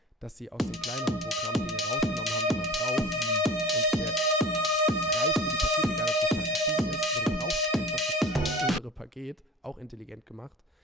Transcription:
0.60 string machine D#5 D#6, kick, closed hi-hat
0.74 closed hi-hat
0.84 open hi-hat
0.98 closed hi-hat
1.07 kick, closed hi-hat
1.21 closed hi-hat
1.31 open hi-hat
1.45 closed hi-hat
1.55 kick, closed hi-hat
1.69 closed hi-hat
1.79 open hi-hat
1.93 closed hi-hat
2.03 kick, closed hi-hat
2.17 closed hi-hat
2.26 open hi-hat
2.41 closed hi-hat
2.50 kick, closed hi-hat
2.64 closed hi-hat
2.74 open hi-hat
2.88 closed hi-hat
2.98 kick, closed hi-hat
3.12 closed hi-hat
3.22 open hi-hat
3.36 closed hi-hat
3.46 kick, closed hi-hat
3.60 closed hi-hat
3.69 open hi-hat
3.83 closed hi-hat
3.93 kick, closed hi-hat
4.07 closed hi-hat
4.17 open hi-hat
4.31 closed hi-hat
4.41 kick, closed hi-hat
4.55 closed hi-hat
4.65 open hi-hat
4.79 closed hi-hat
4.88 kick, closed hi-hat
5.03 closed hi-hat
5.12 open hi-hat
5.26 closed hi-hat
5.36 kick, closed hi-hat
5.50 closed hi-hat
5.60 open hi-hat
5.74 closed hi-hat
5.84 kick, closed hi-hat
5.98 closed hi-hat
6.08 open hi-hat
6.21 closed hi-hat
6.31 kick, closed hi-hat
6.45 closed hi-hat
6.55 open hi-hat
6.69 closed hi-hat
6.79 kick, closed hi-hat
6.93 closed hi-hat
7.03 open hi-hat
7.17 closed hi-hat
7.26 kick, closed hi-hat
7.41 closed hi-hat
7.50 open hi-hat
7.64 closed hi-hat
7.74 kick, closed hi-hat
7.88 closed hi-hat
7.98 open hi-hat
8.12 closed hi-hat
8.22 string machine F#5 F#6, kick, closed hi-hat, tambourine
8.35 closed hi-hat, tambourine, high conga
8.45 open hi-hat, tambourine
8.59 closed hi-hat, tambourine
8.69 kick, snare, closed hi-hat

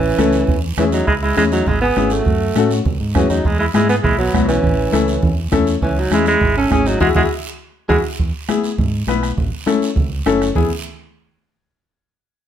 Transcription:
Already playing: fingered electric bass A1, alto saxophone E3, clean electric guitar C#4
0.18 fingered electric bass C#2, upright piano C#4 E4 A4, bombo rim, high conga, short guiro
0.33 short guiro
0.47 fingered electric bass E2, bombo low, high conga, low conga, long guiro
0.77 fingered electric bass E2, alto saxophone E3, upright piano C#4 E4 G#4, clean electric guitar C#4, bombo rim, high conga, low conga, short guiro
0.92 alto saxophone F#3, clean electric guitar D#4, short guiro
1.07 fingered electric bass C#2, alto saxophone G#3, clean electric guitar E4, bombo low, high conga, long guiro
1.22 alto saxophone G#3, clean electric guitar E4
1.36 fingered electric bass E2, alto saxophone G#3, upright piano C#4 E4 G#4, clean electric guitar E4, bombo rim, high conga, short guiro
1.52 alto saxophone F#3, clean electric guitar D#4, short guiro
1.67 fingered electric bass G#1, alto saxophone G#3, clean electric guitar E4, bombo low, high conga, low conga, long guiro
1.81 alto saxophone B3, clean electric guitar G#4
1.96 fingered electric bass G#1, upright piano C#4 E4 G#4, bombo rim, high conga, short guiro
2.10 alto saxophone A3, clean electric guitar F#4, short guiro
2.25 fingered electric bass F#2, bombo low, high conga, low conga, long guiro
2.56 fingered electric bass A2, upright piano C#4 F#4 A4, bombo rim, high conga, short guiro
2.71 short guiro
2.85 fingered electric bass C#2, bombo low, high conga, low conga, long guiro
3.00 fingered electric bass G#2
3.15 fingered electric bass F#2, alto saxophone E3, upright piano C#4 F#4 G#4, clean electric guitar C#4, bombo low, bombo rim, high conga, short guiro
3.30 fingered electric bass E2, alto saxophone F#3, clean electric guitar D#4, short guiro
3.45 fingered electric bass E2, alto saxophone G#3, clean electric guitar E4, bombo low, high conga, long guiro
3.59 alto saxophone G#3, clean electric guitar E4
3.74 fingered electric bass G#2, alto saxophone G#3, upright piano B3 E4 G#4, clean electric guitar E4, bombo rim, high conga, short guiro
3.89 alto saxophone B3, clean electric guitar G#4, short guiro
4.03 fingered electric bass B1, alto saxophone G#3, clean electric guitar E4, bombo low, high conga, low conga, long guiro
4.18 alto saxophone F#3, clean electric guitar B3
4.33 fingered electric bass B1, upright piano B3 E4 F#4, bombo low, bombo rim, high conga, short guiro
4.48 alto saxophone E3, clean electric guitar C#4, bombo rim, short guiro
4.63 fingered electric bass A1, bombo low, high conga, low conga, long guiro
4.92 fingered electric bass C#2, upright piano C#4 E4 A4, bombo rim, high conga, short guiro
5.08 short guiro
5.22 fingered electric bass E2, bombo low, high conga, low conga, long guiro
5.52 fingered electric bass E2, upright piano C#4 E4 A4, bombo low, bombo rim, high conga, low conga, short guiro
5.67 short guiro
5.82 fingered electric bass C#2, alto saxophone E3, clean electric guitar C#4, bombo low, high conga, long guiro
5.99 alto saxophone F#3, clean electric guitar D#4
6.11 fingered electric bass E2, alto saxophone G#3, upright piano C#4 E4 G#4, clean electric guitar E4, bombo rim, high conga, short guiro
6.26 alto saxophone G#3, clean electric guitar E4, short guiro
6.41 fingered electric bass G#1, bombo low, high conga, low conga, long guiro
6.57 alto saxophone C#4, clean electric guitar A4
6.70 fingered electric bass G#1, upright piano C#4 E4 G#4, alto saxophone C#4, clean electric guitar G#4, bombo low, bombo rim, high conga, short guiro
6.86 alto saxophone F#3, clean electric guitar D#4, short guiro
7.00 fingered electric bass E2, alto saxophone G#3, upright piano E4 F#4 G#4, clean electric guitar E4 F#4 G#4, bombo low, low conga, long guiro
7.15 fingered electric bass E2, alto saxophone G#3, upright piano E4 F#4 G#4, clean electric guitar E4 F#4 G#4, bombo low, low conga, long guiro
7.89 fingered electric bass E2, alto saxophone G#3, upright piano E4 F#4 G#4, clean electric guitar E4 F#4 G#4, bombo low, low conga, long guiro
8.19 fingered electric bass E2, bombo low, high conga, long guiro
8.48 upright piano B3 E4 G#4, bombo rim, high conga, short guiro
8.64 short guiro
8.78 fingered electric bass G#2, bombo low, high conga, low conga, long guiro
9.07 fingered electric bass B1, upright piano B3 E4 B4, bombo rim, high conga, short guiro
9.23 bombo rim, short guiro
9.37 fingered electric bass A1, bombo low, high conga, low conga, long guiro
9.66 upright piano C#4 E4 A4, bombo rim, high conga, short guiro
9.82 short guiro
9.96 fingered electric bass C#2, bombo low, high conga, low conga, long guiro
10.26 fingered electric bass F#1, upright piano C#4 E4 A4, bombo rim, high conga, short guiro
10.42 bombo rim, short guiro
10.55 fingered electric bass E2, upright piano B3 E4 G#4, bombo low, low conga, long guiro

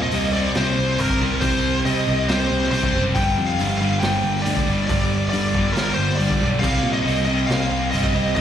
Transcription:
Already playing: overdriven electric guitar C3 G3 C4
0.02 lead electric guitar D#5
0.11 picked electric bass C2, overdriven electric guitar C3 G3 C4, open hi-hat
0.33 overdriven electric guitar C3 G3 C4, lead electric guitar D5
0.55 picked electric bass C2, overdriven electric guitar C3 G3 C4, lead electric guitar C5, snare, open hi-hat
0.78 picked electric bass C2
0.98 picked electric bass G1, overdriven electric guitar C3 G3 C4, lead electric guitar A#4, open hi-hat
1.09 kick
1.20 picked electric bass C2, overdriven electric guitar C3 G3 C4
1.41 picked electric bass C2, overdriven electric guitar C3 G3 C4, lead electric guitar C5, kick, open hi-hat
1.85 picked electric bass C3, overdriven electric guitar C3 G3 C4, lead electric guitar D#5, open hi-hat
2.07 picked electric bass C2, overdriven electric guitar C3 G3 C4
2.29 picked electric bass C2, overdriven electric guitar C3 G3 C4, lead electric guitar C5, snare, open hi-hat
2.51 picked electric bass C2
2.63 snare
2.71 picked electric bass C2, overdriven electric guitar C3 G3, lead electric guitar C5, open hi-hat
2.75 overdriven electric guitar C4
2.83 kick
2.93 picked electric bass F#1, overdriven electric guitar C3 G3 C4
3.15 picked electric bass G1, overdriven electric guitar G2 D3 G3, lead electric guitar G5, kick, open hi-hat
3.38 picked electric bass F2
3.46 lead electric guitar F5
3.59 picked electric bass G1, overdriven electric guitar G2 D3 G3, open hi-hat
3.78 overdriven electric guitar G2, lead electric guitar F5
3.82 overdriven electric guitar D3 G3
3.99 picked electric bass G1, lead electric guitar G5, snare, open hi-hat
4.04 overdriven electric guitar G2 D3 G3
4.24 picked electric bass G1
4.36 snare
4.42 picked electric bass D2, lead electric guitar D5, open hi-hat
4.47 overdriven electric guitar G2 D3 G3
4.57 kick
4.68 picked electric bass G1, overdriven electric guitar G2 D3 G3
4.87 picked electric bass G1, overdriven electric guitar G2 D3 G3, lead electric guitar D5, kick, open hi-hat
5.29 overdriven electric guitar G2, picked electric bass G2, lead electric guitar D5, open hi-hat
5.34 overdriven electric guitar D3 G3
5.54 picked electric bass G1, overdriven electric guitar G2 D3 G3, kick
5.73 picked electric bass G1, overdriven electric guitar G2 D3 G3, lead electric guitar A#4, snare, open hi-hat
5.94 picked electric bass G1, lead electric guitar C5
6.10 snare
6.15 overdriven electric guitar G2 D3, lead electric guitar D5
6.19 picked electric bass G1, overdriven electric guitar G3, open hi-hat
6.31 kick
6.41 picked electric bass B1, overdriven electric guitar G2 D3 G3
6.60 picked electric bass C2, overdriven electric guitar C3 G3 C4, lead electric guitar F5, kick, crash
6.83 picked electric bass A#2
6.93 lead electric guitar D#5
7.05 picked electric bass C2, overdriven electric guitar C3 G3 C4, open hi-hat
7.25 overdriven electric guitar C3 G3 C4, lead electric guitar D#5
7.47 picked electric bass C2, overdriven electric guitar C3 G3 C4, lead electric guitar F5, snare, open hi-hat
7.71 picked electric bass C2
7.91 picked electric bass G1, overdriven electric guitar C3 G3 C4, lead electric guitar D#5, open hi-hat
8.04 kick
8.14 picked electric bass C2, overdriven electric guitar C3 G3 C4
8.35 picked electric bass C2, overdriven electric guitar C3 G3 C4, lead electric guitar D#5, kick, open hi-hat

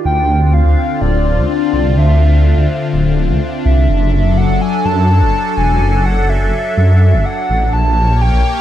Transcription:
0.05 detuned saw bass D2, analog synth pad D3 C4 D4 F4, soft synth lead G5
0.46 soft synth lead G5
0.53 soft synth lead F5
0.65 detuned saw bass D2
1.01 detuned saw bass D1, soft synth lead D5
1.37 detuned saw bass D2
1.49 soft synth lead D5
1.73 detuned saw bass C2
1.85 detuned saw bass C2
1.97 detuned saw bass D2, soft synth lead E5
2.57 detuned saw bass D2
2.93 detuned saw bass D1
3.29 detuned saw bass D2
3.65 detuned saw bass C2, soft synth lead E5
3.77 detuned saw bass C2
3.89 detuned saw bass F#1, analog synth pad F#3 A4
4.37 soft synth lead F#5
4.49 detuned saw bass F#1
4.61 soft synth lead G#5
4.85 detuned saw bass F#2, soft synth lead A5
5.09 soft synth lead A5
5.21 detuned saw bass F#1
5.57 detuned saw bass E1, soft synth lead G#5
5.69 detuned saw bass E1
5.81 detuned saw bass F#1
6.05 soft synth lead F#5
6.29 soft synth lead E5
6.41 detuned saw bass F#1
6.77 detuned saw bass F#2
7.13 detuned saw bass F#1
7.25 soft synth lead F#5
7.49 detuned saw bass A1
7.73 detuned saw bass A#1, analog synth pad A#3 G4 C#5, soft synth lead A5
8.21 soft synth lead G5
8.33 detuned saw bass A#1

